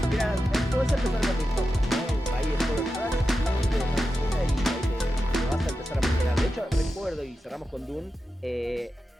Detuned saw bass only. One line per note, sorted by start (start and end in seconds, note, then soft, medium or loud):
0.89 1.39 E1 loud
1.40 1.90 E1 loud
2.26 2.76 E1 medium
3.12 3.45 E1 medium
3.46 3.62 B1 medium
3.63 4.13 E1 medium
4.15 4.65 E1 loud
5.00 5.50 E1 loud
6.03 6.36 D2 loud
6.37 6.47 E1 medium
6.72 6.88 E1 medium